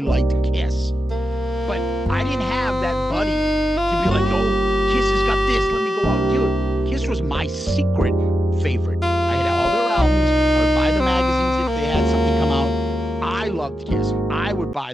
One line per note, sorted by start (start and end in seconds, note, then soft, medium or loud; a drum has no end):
0.00 4.03 A#3 soft
0.00 0.10 G4 soft
0.05 2.03 C2 medium
0.05 1.72 C4 soft
0.05 4.06 D5 soft
0.10 4.07 D#4 soft
0.10 4.07 G4 soft
1.11 2.06 A#3 medium
1.73 4.06 C4 soft
1.73 4.07 F4 soft
2.06 4.02 G1 medium
2.06 2.13 A#3 medium
2.12 3.13 C4 medium
3.12 3.79 D#4 medium
3.77 4.08 F4 medium
4.04 5.66 G1 medium
4.04 6.02 G3 soft
4.04 6.02 A#3 soft
4.04 6.03 C#4 soft
4.04 6.04 F4 soft
4.09 6.04 G4 medium
4.09 7.00 G4 medium
5.71 muted upright bass stroke soft
6.03 7.31 C2 medium
6.03 8.00 A#3 medium
6.03 7.97 C4 soft
6.03 8.01 D4 medium
6.03 8.00 E4 soft
6.03 7.98 G4 medium
7.01 7.63 A#4 soft
7.35 7.65 E2 medium
7.35 7.85 C5 soft
7.67 7.97 F#2 medium
7.67 8.18 D5 soft
7.98 9.60 F2 medium
7.98 11.92 G#3 medium
7.98 9.60 C4 soft
7.98 11.92 D#4 soft
7.98 9.63 F4 soft
7.98 11.92 G4 medium
9.02 10.03 F4 medium
9.61 11.92 C4 soft
9.61 11.93 F4 soft
9.61 11.93 D5 soft
9.61 muted upright bass stroke soft
9.97 11.89 C2 medium
10.02 11.02 D#4 medium
11.00 11.69 C4 medium
11.67 13.61 A#3 medium
11.94 13.86 D#2 medium
11.94 13.86 G#3 medium
11.94 13.87 A#3 soft
11.94 13.91 C#4 soft
11.94 13.91 F4 soft
11.94 13.91 F#4 medium
12.93 13.71 A#4 soft
13.41 14.11 G#4 soft
13.88 14.73 G#1 medium
13.88 14.73 G#3 medium
13.88 14.73 A#3 soft
13.88 14.73 C4 soft
13.88 14.73 D#4 soft
13.93 14.73 F#4 medium